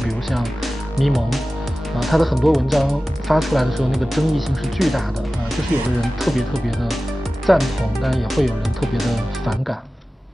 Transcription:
Already playing: G3 D4 F4
0.02 kick, snare, closed hi-hat
0.10 G1, closed hi-hat
0.28 G#1 G#3 D#4 A#4, kick, closed hi-hat
0.37 closed hi-hat
0.45 snare, closed hi-hat
0.63 snare, closed hi-hat
0.72 closed hi-hat
0.80 G#1, closed hi-hat
0.98 closed hi-hat
1.15 kick, closed hi-hat
1.32 snare, closed hi-hat
1.41 closed hi-hat
1.50 closed hi-hat
1.67 kick, closed hi-hat
1.76 closed hi-hat
1.85 snare, closed hi-hat
2.02 snare, closed hi-hat
2.11 closed hi-hat
2.20 C2, closed hi-hat
2.37 closed hi-hat
2.46 snare
2.55 kick, closed hi-hat
2.72 G#1, snare, closed hi-hat
2.81 kick, snare, closed hi-hat
2.89 closed hi-hat
3.07 G#1 F4, kick, closed hi-hat
3.16 closed hi-hat
3.24 snare, closed hi-hat
3.42 snare, closed hi-hat
3.51 closed hi-hat
3.59 G#1, closed hi-hat
3.77 closed hi-hat
3.94 kick, closed hi-hat
4.12 snare, closed hi-hat
4.20 closed hi-hat
4.29 closed hi-hat
4.46 kick, closed hi-hat
4.55 closed hi-hat
4.64 snare, closed hi-hat
4.73 kick, closed hi-hat
4.81 snare, closed hi-hat
4.90 closed hi-hat
4.99 G#1, closed hi-hat
5.16 closed hi-hat, reverse cymbal
5.25 snare
5.34 kick, closed hi-hat
5.51 G#1, snare, closed hi-hat
5.60 kick, snare, closed hi-hat, high tom
5.68 closed hi-hat, mid tom
5.77 mid tom
5.86 G1 G3 D4 G4, kick, closed hi-hat
5.95 closed hi-hat
6.03 G5, snare, closed hi-hat
6.21 G4, snare, closed hi-hat
6.29 closed hi-hat
6.38 G1 D5, closed hi-hat
6.56 G4, closed hi-hat
6.73 G5, kick, closed hi-hat
6.91 D5, snare, closed hi-hat
6.99 closed hi-hat
7.08 D5, closed hi-hat
7.25 A#4, kick, closed hi-hat
7.34 closed hi-hat
7.43 G4, snare, closed hi-hat
7.60 G4, snare, closed hi-hat
7.69 closed hi-hat
7.78 A#1 A#4, closed hi-hat
7.95 G4, closed hi-hat
8.04 snare
8.13 G5, kick, closed hi-hat
8.30 G1 G4, snare, closed hi-hat
8.39 kick, snare, closed hi-hat
8.48 D5, closed hi-hat
8.65 G1 C4 G4, kick, closed hi-hat
8.74 closed hi-hat
8.82 G5, snare, closed hi-hat
9.00 G4, snare, closed hi-hat
9.09 closed hi-hat
9.17 G1 D5, closed hi-hat
9.35 G4, closed hi-hat
9.52 G5, kick, closed hi-hat

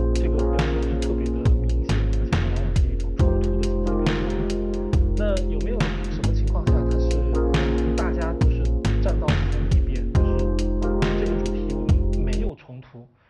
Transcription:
Already playing: A#1 A#3 C#4 F4 G#4 C5
0.15 closed hi-hat
0.37 A#3 C#4 F4 G#4 A#4, closed hi-hat
0.59 snare, closed hi-hat
0.83 closed hi-hat
1.02 closed hi-hat
1.26 closed hi-hat
1.45 A#1, kick, closed hi-hat
1.69 closed hi-hat
1.89 G#1, snare, closed hi-hat
2.13 closed hi-hat
2.32 F1, snare, closed hi-hat
2.56 closed hi-hat
2.76 kick, closed hi-hat
3.00 closed hi-hat
3.19 F1 G#3 D#4 F4 G4 C5, kick, closed hi-hat
3.44 closed hi-hat
3.63 closed hi-hat
3.85 G#3 D#4 F4 G4 A#4, closed hi-hat
4.07 snare, closed hi-hat
4.30 closed hi-hat
4.50 closed hi-hat
4.74 closed hi-hat
4.93 F1, kick, closed hi-hat
5.17 closed hi-hat
5.37 closed hi-hat
5.61 closed hi-hat
5.80 snare, closed hi-hat
6.04 closed hi-hat
6.24 G#1, closed hi-hat
6.47 closed hi-hat
6.66 A#1 A#3 C#4 F4 G#4 C5, kick, closed hi-hat
6.91 closed hi-hat
7.11 closed hi-hat
7.33 A#3 C#4 F4 G#4 A#4, closed hi-hat
7.54 snare, closed hi-hat
7.78 closed hi-hat
7.98 closed hi-hat
8.22 closed hi-hat
8.41 A#1, kick, closed hi-hat
8.65 closed hi-hat
8.85 G#1, snare, closed hi-hat
9.09 closed hi-hat
9.28 F1, snare, closed hi-hat
9.52 closed hi-hat
9.71 kick, closed hi-hat
9.96 closed hi-hat
10.14 F1 G#3 D#4 F4 G4 C5, kick, closed hi-hat
10.39 closed hi-hat
10.59 closed hi-hat
10.81 G#3 D#4 F4 G4 A#4, closed hi-hat
11.02 snare, closed hi-hat
11.26 closed hi-hat
11.46 closed hi-hat
11.70 closed hi-hat
11.89 F1, kick, closed hi-hat
12.13 closed hi-hat
12.33 closed hi-hat

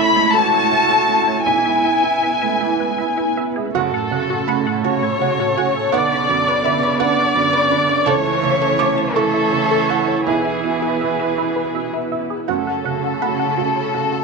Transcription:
Already playing: C#2 A3 E4 C#5 E5 B5
0.00 A3 C#4
0.16 G#3 A3 A5
0.33 E3 E4 F#4 A4 A5
0.52 A3 E5
0.70 C#4 E5 A5
0.89 E4 A4
1.08 A3 C#4 A5
1.27 A3 C#5 E5
1.46 B1 E3 B3 E4 B4 G#5
1.65 G#3 E4 E5
1.85 B3 E5
2.04 E4
2.23 B3 E5
2.42 G#3 A3 E5
2.60 E3 E4
2.79 G#3 B3 B4
2.98 B3 E5
3.17 E4
3.37 B3 E5
3.56 G#3 G#4 E5
3.75 F#2 C#3 A3 C#4 F#4 A4 F#5
3.93 A2 A4 F#5
4.11 C#3 F#4 F#5
4.30 A2 F#4 A4
4.47 C#3 A3 F#4 F#5 B5
4.66 A2 A4 F#5
4.83 C#3 F#4 C#5 A5
5.02 A2 A4 C#5
5.20 C#3 F#4 F#5
5.38 A2 F#4 A4
5.57 C#3 F#4 F#5 G#5
5.75 A2 A4
5.92 B1 D3 B3 D4 B4 D5 F#5
6.11 C#3 C#5 B5
6.28 F#2 D3 D5 B5
6.46 C#3 B4 C#5
6.63 D3 B3 D5 E5 B5
6.80 C#3 C#5 B5
6.99 D3 D4 B4 D5 F#5
7.16 C#3 C#5 F#5
7.35 F#2 D3 D5 B5
7.53 C#3 B4 C#5
7.71 D3 D4 D5 B5
7.88 C#3 C#5 D5
8.06 C#2 E3 A3 C#4 E4 A4 C#5 A5
8.25 A5
8.43 C#3 A5
8.62 A4
8.79 A3 A5 D6
8.98 A5
9.15 E3 E4 A4 C#5 C#6
9.34 E5
9.52 C#3 A5
9.71 A4
9.89 E4 F#5 A5
10.08 C#5
10.26 B1 E3 B3 E4 G#4 B4 G#5
10.45 E5
10.64 B2 E5
10.82 E4
11.01 B3 E5
11.20 E5
11.38 E4
11.56 B4
11.74 B2 E5
11.93 E4
12.12 E4 E5
12.30 G#4
12.48 F#2 C#3 A3 C#4 F#4 A4 F#5
12.67 C#4 F#5
12.84 C#3 F#4 F#5
13.03 F#4 A4
13.21 A3 F#4 F#5 B5
13.39 C#4 F#5
13.57 A3 F#4 A5
13.76 C#4 C#5
13.94 C#3 F#4 F#5
14.12 F#4 A4

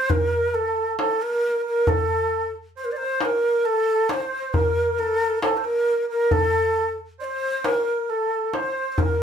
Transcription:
Already playing: C5
0.10 A#4, darbuka dum
0.53 A4
0.98 A4, darbuka tek
1.19 A#4
1.63 A#4
1.67 A#4
1.87 A4, darbuka dum
2.76 C5
2.85 A#4
2.90 C5 D5
2.97 A#4 C5
3.03 C5
3.19 A#4 C5, darbuka tek
3.25 A#4
3.63 A4
4.09 C5 D5, darbuka tek
4.14 C5
4.54 A#4, darbuka dum
4.99 A4, darbuka ka
5.41 A4, darbuka tek
5.57 C5
5.63 A#4
6.09 A#4
6.31 A4, darbuka dum
7.19 C5 D5
7.24 C5
7.64 A#4, darbuka tek
8.09 A4
8.53 C5, darbuka tek
8.92 C5
8.97 A#4, darbuka dum

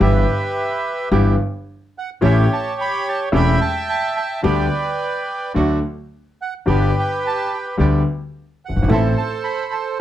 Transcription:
0.00 G1 G2 E3 G3 B3 E4 G4 B4 E5
1.11 G1 G2 E3 G3 B3 E4 G4
1.98 F#5
2.21 A1 A2 E3 A3 C#4 G4 C#5 E5
2.53 A5
2.81 B5
3.09 A5
3.32 E1 E2 E3 A3 C#4 G4 E5 G5
3.36 B5
3.61 A5
3.90 A5
4.17 A5
4.43 D2 D3 G3 B3 D4 G4 B4 D5 G5
5.54 D2 D3 F#3 A3 D4 F#4
6.42 F#5
6.66 G1 G2 D3 G3 B3 D4 G4 B4
6.70 G4 D5
6.99 G5
7.27 A5
7.54 G5
7.77 D2 D3 G3 B3 D4 G4
8.65 F#1 F#5
8.70 F#1
8.76 G1
8.82 G#1
8.88 A1 A2 E3 A3 C4 E4 A4 E5
8.92 A4 C5
9.17 A5
9.44 B5
9.72 A5

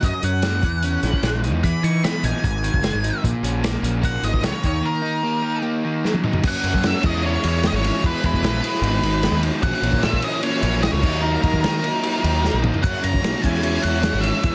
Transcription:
0.03 F#2 D#5, kick, closed hi-hat
0.23 F#2 C#4 F#5, closed hi-hat
0.42 A#3, snare, closed hi-hat
0.63 E2 E3, kick, closed hi-hat
0.82 C#4, closed hi-hat
1.03 A#1 E3, snare, closed hi-hat
1.13 kick
1.23 A#1 G#3, snare, closed hi-hat
1.44 D#4, closed hi-hat
1.53 E2
1.64 E2 E3 B5, kick, closed hi-hat
1.83 E3 D#4 C#6, closed hi-hat
2.03 B3 B5, snare, closed hi-hat
2.23 A#1 D#4 G#5, closed hi-hat
2.43 G#1 G#2 G#5, kick, closed hi-hat
2.63 D#3, closed hi-hat
2.74 F#1, kick
2.82 G#3, snare, closed hi-hat
2.94 G#1
3.04 D#4, closed hi-hat
3.24 A#1 A#2, kick, closed hi-hat
3.43 A#1 C#4, closed hi-hat
3.63 A#3, snare, closed hi-hat
3.82 A#1 C#4, closed hi-hat
4.01 A#3 F#5, kick, closed hi-hat
4.22 G#1 A#2 D#5, snare, closed hi-hat
4.34 kick
4.42 C#2 E3 C#5, snare, closed hi-hat
4.62 D#2 D#3, kick, closed hi-hat
4.66 C#5
4.82 D#3 A#4
5.02 D#4
5.24 A#3
5.43 D#4
5.63 A#3
5.84 D#3
6.04 F#3, snare
6.14 high tom
6.24 D#4, mid tom
6.33 floor tom
6.43 F#2 C#3 F#3 A#3 C#4 F#4 C#5 F#5, kick, crash
6.48 F#5
6.57 F#5
6.63 F#2 C#3 F#3 A#3 C#4, ride
6.74 F#2, kick
6.83 F#2 C#3 F#3 A#3 C#4, snare, ride
6.87 E5
7.03 E2 E3 G#3 C#4 E4 D#5, kick, crash
7.23 E3 G#3 C#4 E4 C#5
7.43 E2 E3 G#3 C#4 E4, ride
7.49 C#5
7.63 E3 G#3 C#4 E4, snare, ride
7.67 D#5
7.73 G#1 C#5
7.84 E3 G#3 C#4 E4, ride
8.03 E2 E3 G#3 B3 E4 B4, kick, ride
8.23 E2 E3 G#3 B3 E4 B4, kick, ride
8.34 E2, kick
8.42 A#1 E3 G#3 B3 E4 B4, snare, ride
8.63 E3 G#3 B3 E4, ride
8.74 snare
8.82 G#1 G#2 D#3 G#3 B3 D#4, ride
9.02 G#1 G#2 D#3 G#3 B3 D#4, ride
9.23 G#2 D#3 G#3 B3 D#4, snare, ride
9.32 D#2
9.43 G#2 D#3 G#3 B3 D#4, ride
9.62 A#1 A#2 E3 A#3 C#4 A#4 E5 F#5, kick, ride
9.74 F#5
9.82 A#1 A#2 E3 A#3 C#4, ride
9.93 A#1, kick
10.03 A#2 E3 A#3 C#4 E5, snare, ride
10.13 kick
10.22 A#2 E3 A#3 C#4 D#5, ride
10.42 A#2 E3 A#3 C#4 C#5, ride
10.61 A#1 A#2 E3 A#3 C#4 C#5, ride
10.82 A#2 E3 A#3 C#4 D#5, snare, ride
10.91 C#2 C#5
11.03 D#2 D#3 F#3 A#3 D#4 D#5, kick, crash
11.21 D#3 F#3 A#3 D#4 A#4
11.42 D#2 D#3 F#3 A#3 D#4 A#4, kick, ride
11.54 D#2, kick
11.60 D#3 F#3 A#4, snare, ride
11.65 A#3 D#4
11.83 D#3 F#3 A#3 D#4, ride
12.02 D#3 F#3 A#3 D#4, ride
12.22 D#2 D#3 F#3 A#3 D#4, ride
12.42 D#3 F#3 A#3 D#4, snare
12.53 A#1
12.62 D#3 F#3 A#3 D#4, mid tom
12.74 floor tom
12.82 F#2 C#3 F#3 A#3 C#4 C#5 F#5, kick, crash, shaker
12.94 shaker
13.02 F#2 C#3 F#3 A#3 C#4 A#5, ride, shaker
13.14 F#2, kick
13.21 B1 F#2 C#3 F#3 A#3 C#4, snare, ride, shaker
13.34 shaker
13.42 E2 E3 G#3 C#4 E4 G#4 C#5 G#5, kick, ride, shaker
13.54 snare
13.61 E3 G#3 C#4 E4 G#5, ride, shaker
13.81 E2 E3 G#3 C#4 E4 F#5, ride, shaker
14.02 E3 G#3 C#4 E4, snare, ride, shaker
14.14 G#1
14.21 E3 G#3 C#4 E4 E5, ride, shaker
14.42 E2 E3 G#3 B3 E4, kick, ride, shaker

